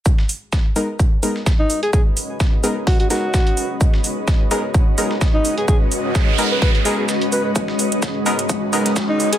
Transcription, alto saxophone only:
X:1
M:4/4
L:1/16
Q:"Swing 16ths" 1/4=128
K:G#m
V:1 name="Alto saxophone"
z12 z D2 G | G z6 z F F F6 | z12 z D2 G | G z6 B B z G G z2 B B |
z12 z D2 G |]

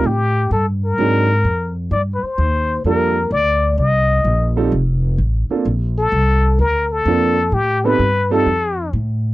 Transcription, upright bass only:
X:1
M:4/4
L:1/8
Q:"Swing" 1/4=128
K:Gm
V:1 name="Upright bass" clef=bass
A,,2 G,,2 _A,,2 F,,2 | G,, z E,,2 F,,2 D,,2 | C,,2 B,,,2 F,,,2 A,,, z | B,,,2 C,,2 D,,2 F,,2 |
A,,2 G,,2 F,,2 A,,2 |]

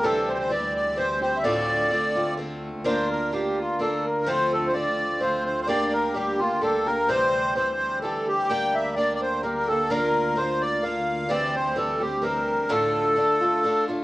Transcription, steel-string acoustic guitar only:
X:1
M:3/4
L:1/8
Q:"Swing" 1/4=128
K:Bblyd
V:1 name="Steel-string acoustic guitar"
[C,E,G,CG]2 [E,G,CG]2 [E,G,CG] [G,CG] | [D,,A,,D,A,CF]2 [D,A,CF] [D,A,CF] [D,A,CF]2 | [B,DFB]2 [B,DFB]2 [B,DFB]2 | [F,A,CF]2 [F,A,CF]2 [F,A,CF]2 |
[G,B,DG]2 [G,B,DG] [B,DG] [G,B,DG] [B,DG] | [C,E,G,CG]2 [E,G,CG]2 [E,G,CG]2 | [G,B,DG]2 [G,B,DG]2 [G,B,DG] [B,DG] | [B,DFB]2 [B,DFB]2 [B,DFB]2 |
[C,E,G,CG]2 [E,G,CG] [G,CG] [E,G,CG]2 | [D,,A,,D,A,DF]2 [D,A,DF] [D,A,DF] [D,A,DF] [D,A,DF] |]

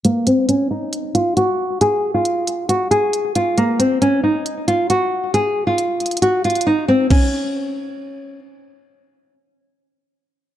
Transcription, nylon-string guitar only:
X:1
M:4/4
L:1/16
Q:1/4=136
K:Fphr
V:1 name="Nylon-string guitar"
B,2 C2 D2 E4 F2 G4 | A3 F4- F G2 A4 F2 | B,2 C2 D2 E4 F2 G4 | A3 F4- F G2 F2 E2 C2 |
D12 z4 | z16 |]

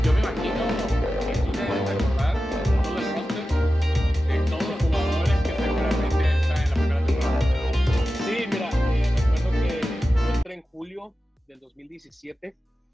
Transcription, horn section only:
X:1
M:4/4
L:1/16
Q:"Swing 16ths" 1/4=92
K:Cdor
V:1 name="Horn section"
[A,B,DFA] z [A,B,DFA]3 [A,B,DFA] z3 [A,B,DFA] [A,B,DFA] z3 [A,B,DFA]2 | [G,B,DEG]2 [G,B,DEG] z2 [B,DEB] z2 [G,B,DEG] z [G,B,DEG] z3 [G,B,DEG] z | [G,B,DEG] z [G,B,DEG]3 [G,B,DEG] z3 [G,B,DEG] z2 [G,B,DEG] z3 | [A,B,DFA]2 [A,B,DFA] z2 [B,CDFc] z2 [A,B,DFA] z [A,B,DFA] z3 [A,B,DFA] z |]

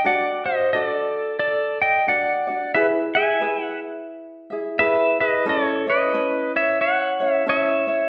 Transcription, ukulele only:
X:1
M:4/4
L:1/8
Q:"Swing" 1/4=89
K:Dphr
V:1 name="Ukulele"
[D^FAd] F [DFAd]3 z [DFAd] [DFd] | [=E^G=B=e] [EGe] [EGBe]3 [EGe] [EGBe] [EG] | [^C=EA^c] [CEc] [CEAc]3 [CEc] [CEAc] [CEc] |]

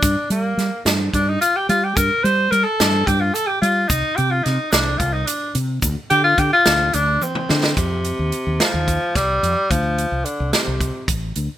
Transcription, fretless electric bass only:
X:1
M:7/8
L:1/16
Q:1/4=109
K:Dphr
V:1 name="Fretless electric bass" clef=bass
G,, z G,2 G, z G,,2 G,,2 z2 G,2 | G,, z G,2 G, z G,,2 G,,2 z2 G,2 | C,, z C,2 C, z C,,2 C,,2 z2 C,2 | D,, z D,2 D, z D,,2 D,,2 z2 D,2 |
F,,3 E,, z E,, z E,,2 z C,,2 F,, z | D,,3 C,, z C,, z C,,2 z A,,,2 D,, z |]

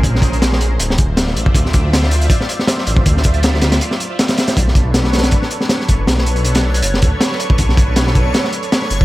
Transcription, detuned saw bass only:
X:1
M:4/4
L:1/8
Q:"Swing 16ths" 1/4=159
K:Bdor
V:1 name="Detuned saw bass" clef=bass
^A,,,4 D,,,3 =A,,, | D,,4 z3 A,,, | D,,4 z4 | B,,,4 z3 F,,, |
B,,,4 F,,, D,, z2 | B,,,4 z3 F,,, |]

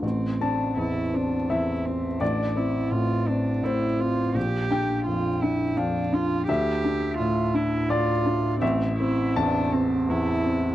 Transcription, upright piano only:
X:1
M:3/4
L:1/8
Q:1/4=84
K:Aphr
V:1 name="Upright piano"
z a3 e2 | d4 c2 | z g3 f2 | e4 d2 |
e2 a4 |]
V:2 name="Upright piano" clef=bass
A,,, C E,, C E,, C | A,,, C A,, C A,, C | B,,, D F,, D F,, D | D,, D A,, D A,, D |
A,,, C E,, C E,, C |]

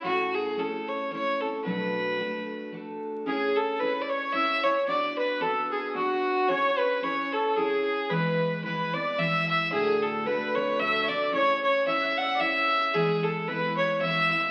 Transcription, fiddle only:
X:1
M:3/4
L:1/16
Q:"Swing" 1/4=112
K:C#phr
V:1 name="Fiddle"
F2 G2 A2 c2 c2 A2 | B8 z4 | G2 A2 B3/2 d/2 c2 e2 c2 | d2 B2 A2 G2 F4 |
c2 B2 c2 A2 G4 | B4 B2 d2 e2 e2 | G2 A2 B2 c2 e2 d2 | c2 c2 e2 f2 e4 |
G2 A2 B2 c2 e4 |]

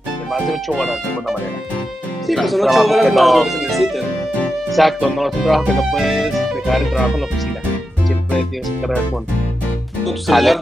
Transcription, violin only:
X:1
M:4/4
L:1/8
Q:"Swing" 1/4=182
K:C
V:1 name="Violin"
a g2 z f2 z d | c6 z2 | a g3 f2 e d- | d6- d z |
c B g2 e2 d B | c _B6 z | z8 | z6 _a _b |]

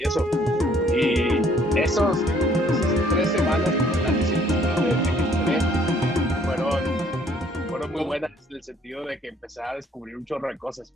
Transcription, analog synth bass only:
X:1
M:4/4
L:1/16
Q:1/4=108
K:Fm
V:1 name="Analog synth bass" clef=bass
F,, F,, F, C, F,, F,, F,, F, F,, F,, F, C, F,, F,, F,, F, | F,, F,, F, C, F,, F,, F,, F, F,, F,, F, C, F,, F,, F,, F, | F,, F,, F, C, F,, F,, F,, F, F,, F,, F, C, F,, F,, F,, F, | F,, F,, F, C, F,, F,, F,, F, F,, F,, F,, A,, C, F,, F,, F,, |]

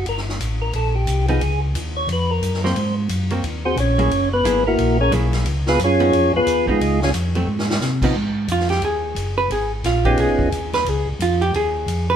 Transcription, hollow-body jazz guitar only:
X:1
M:4/4
L:1/8
Q:"Swing" 1/4=178
K:Dbmix
V:1 name="Hollow-body jazz guitar"
z6 z [F,CE] | z6 z [G,B,=C] | z3 [G,B,=C] z3 [G,B,_FA] | z2 [G,B,_FA] z3 [G,B,FA]2 |
z3 [F,CE] z3 [F,CE] | z3 [G,=A,=C] z3 [F,_CE] | z2 F =G A3 c | A z F =G A3 c |
A z F =G A3 c |]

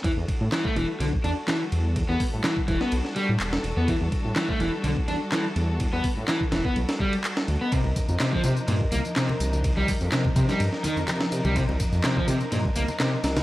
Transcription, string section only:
X:1
M:4/4
L:1/8
Q:"Swing 16ths" 1/4=125
K:C
V:1 name="String section"
[G,D^FA]8- | [G,D^FA]8- | [G,D^FA]8- | [G,D^FA]8 |
[F,D_E_B]8- | [F,D_E_B]8- | [F,D_E_B]8 |]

